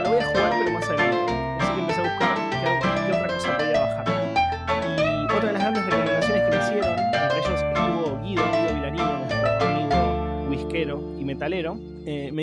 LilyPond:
<<
  \new Staff \with { instrumentName = "Resonator guitar played with a steel bar" } { \time 4/4 \key d \minor \tempo 4 = 195 f''8 d''8 c''8 bes'8 a'8 d''4 c''8 | bes'4. r8 a'8 g'8 bes'8 a'8 | g'8 bes'8 c''8 d''8 e''8 c''4 d''8 | e''4. r8 g''8 a'4 cis''8 |
e''4. r8 g''8 a'4 cis''8 | d''2 e''8 f''8 d''8 c''8 | d''2.~ d''8 e''8~ | e''4. r8 d''8 e''8 f''8. r16 |
f''1~ | f''1 | }
  \new Staff \with { instrumentName = "Mandolin" } { \time 4/4 \key d \minor r4 <a f' d'' a''>8 r4. <a f' d'' a''>8 r8 | r4 <c' e' d'' g''>8 r4. <c' e' d'' g''>8 r8 | r4 <c' e' d'' g''>8 r4. <c' e' d'' g''>8 r8 | r4 <a e' cis'' a''>8 r4. <a e' cis'' a''>8 r8 |
r4 <a e' cis'' a''>8 r4. <a e' cis'' a''>8 r8 | r4 <bes g' d'' g''>8 r4. <bes g' d'' g''>8 r8 | r4 <f' a' e'' d'''>8 r4. <f' a' e'' d'''>8 r8 | r4 <f' a' e'' d'''>8 r4. <f' a' e'' d'''>8 r8 |
<a' d'''>1~ | <a' d'''>1 | }
  \new Staff \with { instrumentName = "Steel-string acoustic guitar" } { \time 4/4 \key d \minor << { r4 <d a d' f'>8 <d' f'>8 r4 <d a d' f'>4 | r4 <e g d' e'>4 r4 <e g d' e'>8 <d' e'>8 | r4 <e g d' e'>4 r2 | r4 <e a cis' e'>8 <cis' e'>8 r4 <e a cis' e'>8 <cis' e'>8 |
r4 <e a cis' e'>8 <cis' e'>8 r4 <e a cis' e'>4 | r4 <d g d' g'>8 <d' g'>8 r2 | r4 <f a d' e'>8 <d' e'>8 r4 <f a d' e'>4 | r4 <f a d' e'>4 r4 <f a d' e'>8 <d' e'>8 |
<d f a d'>1~ | <d f a d'>1 | } \\ { d2 a,2 | c2 g,2 | c2 f,4 bes,4 | a,2 r2 |
a,2 e,2 | bes,2 bes,4 c4 | d2 a,2 | d2 a,2 |
r1 | r1 | } >> }
  \new Staff \with { instrumentName = "Upright bass" } { \clef bass \time 4/4 \key d \minor d,2 a,,2 | c,2 g,,2 | c,2 g,,2 | a,,2 e,,2 |
a,,2 g,,4 a,,4 | bes,,2 g,2 | d,2 a,,2 | d,2 a,,2 |
d,1~ | d,1 | }
>>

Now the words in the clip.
lo voy a jugar, pero más adelante. Y así que empecé a buscar qué, otra cosa podía bajar. Y otra de las grandes recomendaciones que me hicieron, entre ellos estuvo Guido, Guido Vilariño, nuestro amigo whiskero y metalero, eh, me